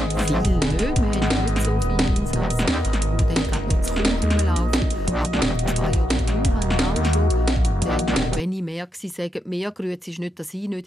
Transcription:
0.00 0.43 G#1 loud
0.00 3.66 B3 medium
0.00 0.93 G#4 medium
0.00 8.40 D#5 medium
0.10 closed hi-hat medium
0.19 snare medium
0.19 closed hi-hat soft
0.28 closed hi-hat loud
0.45 0.95 D#1 loud
0.45 kick loud
0.45 closed hi-hat medium
0.62 snare loud
0.62 closed hi-hat medium
0.70 kick medium
0.70 closed hi-hat soft
0.79 snare soft
0.79 closed hi-hat medium
0.96 1.46 G#1 loud
0.96 3.68 A#4 medium
0.96 kick loud
0.96 closed hi-hat medium
1.13 closed hi-hat medium
1.22 snare medium
1.30 snare loud
1.30 closed hi-hat medium
1.48 1.80 G#1 loud
1.48 closed hi-hat medium
1.56 snare soft
1.56 closed hi-hat soft
1.65 closed hi-hat medium
1.82 2.32 D#1 loud
1.82 closed hi-hat medium
1.99 snare loud
1.99 closed hi-hat medium
2.08 kick loud
2.16 closed hi-hat medium
2.33 2.66 D#1 loud
2.33 closed hi-hat medium
2.50 closed hi-hat medium
2.59 snare medium
2.68 2.83 D#2 loud
2.68 snare loud
2.68 closed hi-hat medium
2.85 3.45 G#1 loud
2.85 closed hi-hat medium
2.93 snare soft
2.93 closed hi-hat soft
3.02 closed hi-hat medium
3.19 kick loud
3.19 closed hi-hat medium
3.36 snare loud
3.36 closed hi-hat medium
3.45 3.69 G1 loud
3.45 kick medium
3.45 closed hi-hat soft
3.53 snare soft
3.53 closed hi-hat medium
3.70 4.21 D#1 loud
3.70 8.40 A#3 medium
3.70 8.40 F#4 medium
3.70 kick loud
3.70 closed hi-hat medium
3.88 closed hi-hat medium
3.96 snare medium
4.05 snare loud
4.05 closed hi-hat medium
4.22 4.55 D#2 loud
4.22 closed hi-hat medium
4.30 snare soft
4.30 closed hi-hat soft
4.39 closed hi-hat medium
4.56 5.06 A#1 loud
4.56 closed hi-hat medium
4.73 snare loud
4.73 closed hi-hat medium
4.82 kick loud
4.90 closed hi-hat medium
5.08 5.41 A#1 loud
5.08 closed hi-hat medium
5.25 closed hi-hat medium
5.33 snare medium
5.42 5.92 D#1 loud
5.42 snare loud
5.42 closed hi-hat medium
5.59 closed hi-hat medium
5.68 snare soft
5.68 closed hi-hat soft
5.76 closed hi-hat medium
5.93 6.43 A#1 loud
5.93 kick loud
5.93 closed hi-hat medium
6.10 snare loud
6.10 closed hi-hat medium
6.19 kick medium
6.19 closed hi-hat soft
6.28 snare soft
6.28 closed hi-hat medium
6.45 6.95 D#1 loud
6.45 kick loud
6.45 closed hi-hat medium
6.62 closed hi-hat medium
6.70 snare medium
6.79 snare loud
6.79 closed hi-hat loud
6.96 7.29 D#2 loud
6.96 closed hi-hat medium
7.05 snare soft
7.05 closed hi-hat soft
7.13 closed hi-hat loud
7.30 7.80 A#1 loud
7.30 closed hi-hat medium
7.48 snare loud
7.48 closed hi-hat loud
7.56 kick loud
7.65 closed hi-hat medium
7.82 8.15 A#1 loud
7.82 closed hi-hat loud
7.99 closed hi-hat medium
8.08 snare medium
8.16 8.40 D#1 loud
8.16 snare loud
8.16 closed hi-hat loud
8.33 closed hi-hat medium

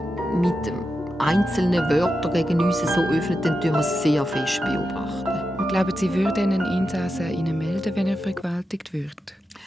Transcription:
0.00 0.44 C#2 soft
0.00 0.47 C#3 soft
0.00 0.13 A3 soft
0.00 0.15 A4 medium
0.00 0.18 A5 medium
0.05 0.26 E4 soft
0.18 0.40 G4 soft
0.18 0.44 A#4 medium
0.18 0.45 A#5 medium
0.33 0.46 E4 soft
0.44 1.24 D2 medium
0.44 0.95 A4 medium
0.44 0.98 A5 medium
0.59 0.80 A2 soft
0.72 0.93 A3 soft
0.84 1.07 D4 soft
0.98 1.20 F4 soft
1.11 1.25 D4 soft
1.24 2.84 A#1 medium
1.24 1.76 G5 medium
1.24 1.79 G6 medium
1.38 1.60 F2 soft
1.51 1.73 A#3 medium
1.65 1.87 D4 soft
1.77 2.00 F4 soft
1.77 2.04 F5 medium
1.77 2.05 F6 medium
1.93 2.14 A#4 soft
2.05 2.28 F4 soft
2.05 2.57 E5 medium
2.05 2.61 E6 medium
2.19 2.41 D4 soft
2.33 2.55 F4 soft
2.45 2.68 A#4 soft
2.59 2.83 F4 soft
2.59 2.87 D5 medium
2.59 2.88 D6 medium
2.75 2.89 D4 soft
2.84 4.56 B1 medium
2.84 3.45 G6 loud
2.89 3.42 G5 medium
3.03 3.25 B2 soft
3.17 3.40 G#3 soft
3.31 3.54 D4 soft
3.45 3.69 F4 medium
3.45 3.73 F5 medium
3.45 3.74 F6 medium
3.61 3.84 G#4 soft
3.74 3.98 D5 medium
3.74 4.29 E5 medium
3.74 4.33 E6 medium
3.91 4.13 G#4 medium
4.05 4.28 D5 medium
4.19 4.42 G#4 soft
4.33 4.57 F4 soft
4.33 4.61 G5 medium
4.33 4.62 G6 medium
4.48 4.63 D4 soft
4.62 5.55 C2 medium
4.62 5.21 F5 medium
4.62 5.25 F6 medium
4.79 5.03 C3 soft
4.95 5.19 A3 soft
5.11 5.36 C4 soft
5.26 5.52 F4 soft
5.26 5.56 E5 medium
5.26 5.58 E6 medium
5.43 5.59 A4 soft
5.59 6.58 C2 soft
5.59 6.21 D5 medium
5.59 6.25 D6 medium
5.76 6.02 G2 soft
5.93 6.19 A3 soft
6.09 6.35 C4 soft
6.25 6.53 E4 soft
6.25 6.58 E5 medium
6.25 6.60 E6 medium
6.44 6.61 A4 soft
6.60 8.42 F2 soft
6.60 7.63 F5 medium
6.60 7.67 F6 medium
6.79 7.08 C3 soft
6.97 7.25 A3 soft
7.13 7.42 C4 soft
7.32 7.60 F4 soft
7.49 7.77 A4 soft
7.66 7.94 C5 soft
7.84 8.11 A4 soft
8.02 8.29 C5 soft
8.19 8.42 A4 soft
8.36 8.42 F4 soft

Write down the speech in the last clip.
mit einzelnen Wörtern gegen uns so öffnet, dann tun wir es sehr fest beobachten. Glauben Sie, würde einen Insassen Ihnen melden, wenn er vergewaltigt wird?